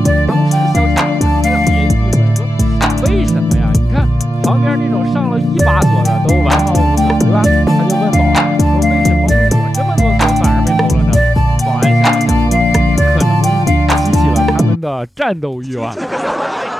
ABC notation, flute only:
X:1
M:4/4
L:1/8
Q:1/4=130
K:Dm
V:1 name="Flute"
d a g f2 a f2 | z8 | z8 | d a g f g a g z |
d a g f2 a f2 | d a g f g a g z | d a g f2 a f2 | d a g f g a g z |]